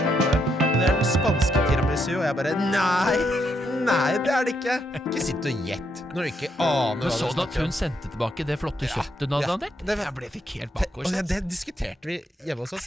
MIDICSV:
0, 0, Header, 1, 4, 480
1, 0, Start_track
1, 0, Key_signature, 0, "major"
1, 0, Tempo, 547445
1, 1724, Time_signature, 4, 2, 24, 8
1, 3175, Tempo, 581395
1, 4615, Tempo, 621762
1, 5575, Tempo, 643087
1, 9754, End_track
2, 0, Start_track
2, 0, Title_t, "Lead electric guitar"
2, 0, Program_c, 0, 29
2, 0, Note_on_c, 0, 74, 96
2, 266, Note_off_c, 0, 74, 0
2, 534, Note_on_c, 0, 72, 117
2, 1452, Note_off_c, 0, 72, 0
2, 9754, End_track
3, 0, Start_track
3, 0, Title_t, "Upright piano"
3, 0, Program_c, 1, 0
3, 0, Control_c, 1, 64, 127
3, 0, Note_on_c, 1, 33, 69
3, 0, Note_on_c, 1, 45, 65
3, 0, Note_on_c, 1, 60, 77
3, 0, Note_on_c, 1, 64, 66
3, 0, Note_on_c, 1, 69, 71
3, 0, Note_on_c, 1, 72, 67
3, 0, Note_on_c, 1, 76, 81
3, 44, Note_off_c, 1, 60, 0
3, 44, Note_on_c, 1, 60, 76
3, 48, Note_off_c, 1, 64, 0
3, 48, Note_on_c, 1, 64, 69
3, 49, Note_off_c, 1, 69, 0
3, 49, Note_on_c, 1, 69, 73
3, 52, Note_off_c, 1, 72, 0
3, 52, Note_on_c, 1, 72, 66
3, 55, Note_off_c, 1, 76, 0
3, 55, Note_on_c, 1, 76, 85
3, 152, Note_off_c, 1, 60, 0
3, 154, Note_off_c, 1, 64, 0
3, 156, Note_off_c, 1, 69, 0
3, 160, Note_off_c, 1, 72, 0
3, 162, Note_off_c, 1, 76, 0
3, 165, Note_on_c, 1, 60, 84
3, 167, Note_on_c, 1, 64, 74
3, 169, Note_on_c, 1, 69, 79
3, 173, Note_on_c, 1, 72, 76
3, 176, Note_on_c, 1, 76, 92
3, 493, Note_off_c, 1, 60, 0
3, 494, Note_off_c, 1, 64, 0
3, 495, Note_off_c, 1, 69, 0
3, 497, Note_off_c, 1, 72, 0
3, 499, Note_off_c, 1, 76, 0
3, 525, Note_on_c, 1, 60, 80
3, 527, Note_on_c, 1, 64, 71
3, 529, Note_on_c, 1, 69, 72
3, 533, Note_on_c, 1, 72, 71
3, 536, Note_on_c, 1, 76, 90
3, 732, Note_off_c, 1, 33, 0
3, 732, Note_off_c, 1, 45, 0
3, 755, Note_off_c, 1, 72, 0
3, 759, Note_on_c, 1, 62, 82
3, 764, Note_on_c, 1, 65, 75
3, 766, Note_off_c, 1, 60, 0
3, 766, Note_on_c, 1, 31, 67
3, 766, Note_on_c, 1, 43, 69
3, 766, Note_on_c, 1, 67, 74
3, 768, Note_off_c, 1, 64, 0
3, 768, Note_off_c, 1, 69, 0
3, 768, Note_on_c, 1, 72, 73
3, 772, Note_off_c, 1, 76, 0
3, 772, Note_on_c, 1, 74, 92
3, 780, Control_c, 1, 64, 0
3, 941, Control_c, 1, 64, 127
3, 1304, Note_off_c, 1, 62, 0
3, 1307, Note_off_c, 1, 65, 0
3, 1308, Note_off_c, 1, 67, 0
3, 1309, Note_off_c, 1, 72, 0
3, 1311, Note_off_c, 1, 74, 0
3, 1353, Note_on_c, 1, 62, 88
3, 1355, Note_on_c, 1, 65, 83
3, 1359, Note_on_c, 1, 67, 79
3, 1362, Note_on_c, 1, 72, 76
3, 1366, Note_on_c, 1, 74, 100
3, 1684, Note_off_c, 1, 62, 0
3, 1685, Note_off_c, 1, 65, 0
3, 1687, Note_off_c, 1, 31, 0
3, 1687, Note_off_c, 1, 43, 0
3, 1687, Note_off_c, 1, 67, 0
3, 1689, Note_off_c, 1, 72, 0
3, 1691, Note_off_c, 1, 74, 0
3, 1721, Note_on_c, 1, 48, 50
3, 1724, Note_on_c, 1, 55, 44
3, 1728, Note_on_c, 1, 64, 50
3, 1736, Control_c, 1, 64, 0
3, 1863, Control_c, 1, 64, 127
3, 2192, Note_on_c, 1, 67, 67
3, 2193, Note_off_c, 1, 55, 0
3, 2207, Note_on_c, 1, 55, 56
3, 2407, Note_off_c, 1, 48, 0
3, 2411, Note_off_c, 1, 64, 0
3, 2654, Note_off_c, 1, 55, 0
3, 2675, Note_on_c, 1, 71, 88
3, 2690, Note_on_c, 1, 59, 69
3, 2695, Note_off_c, 1, 67, 0
3, 3378, Note_off_c, 1, 59, 0
3, 3402, Note_on_c, 1, 72, 81
3, 3411, Note_on_c, 1, 60, 68
3, 3425, Note_off_c, 1, 71, 0
3, 3655, Control_c, 1, 64, 0
3, 3815, Control_c, 1, 64, 127
3, 4359, Note_on_c, 1, 53, 45
3, 4364, Note_on_c, 1, 57, 40
3, 4369, Note_on_c, 1, 64, 48
3, 5052, Note_off_c, 1, 53, 0
3, 5053, Note_off_c, 1, 72, 0
3, 5055, Note_off_c, 1, 57, 0
3, 5057, Note_off_c, 1, 64, 0
3, 5058, Note_off_c, 1, 60, 0
3, 5555, Note_on_c, 1, 60, 57
3, 5569, Note_on_c, 1, 64, 51
3, 5574, Note_on_c, 1, 36, 58
3, 5582, Note_on_c, 1, 67, 53
3, 5586, Control_c, 1, 64, 0
3, 5597, Note_on_c, 1, 72, 61
3, 5701, Control_c, 1, 64, 127
3, 9232, Note_off_c, 1, 60, 0
3, 9245, Note_off_c, 1, 64, 0
3, 9250, Note_off_c, 1, 36, 0
3, 9258, Note_off_c, 1, 67, 0
3, 9273, Note_off_c, 1, 72, 0
3, 9754, End_track
4, 0, Start_track
4, 0, Title_t, "Drums"
4, 174, Note_on_c, 9, 38, 69
4, 261, Note_off_c, 9, 38, 0
4, 289, Note_on_c, 9, 36, 119
4, 291, Note_on_c, 9, 48, 73
4, 377, Note_off_c, 9, 36, 0
4, 379, Note_off_c, 9, 48, 0
4, 412, Note_on_c, 9, 48, 70
4, 500, Note_off_c, 9, 48, 0
4, 531, Note_on_c, 9, 48, 91
4, 619, Note_off_c, 9, 48, 0
4, 650, Note_on_c, 9, 47, 78
4, 737, Note_off_c, 9, 47, 0
4, 767, Note_on_c, 9, 36, 111
4, 854, Note_off_c, 9, 36, 0
4, 887, Note_on_c, 9, 47, 75
4, 975, Note_off_c, 9, 47, 0
4, 1006, Note_on_c, 9, 45, 99
4, 1094, Note_off_c, 9, 45, 0
4, 1125, Note_on_c, 9, 45, 87
4, 1213, Note_off_c, 9, 45, 0
4, 1245, Note_on_c, 9, 36, 115
4, 1332, Note_off_c, 9, 36, 0
4, 1364, Note_on_c, 9, 43, 96
4, 1451, Note_off_c, 9, 43, 0
4, 1482, Note_on_c, 9, 43, 112
4, 1570, Note_off_c, 9, 43, 0
4, 1603, Note_on_c, 9, 43, 101
4, 1691, Note_off_c, 9, 43, 0
4, 9754, End_track
0, 0, End_of_file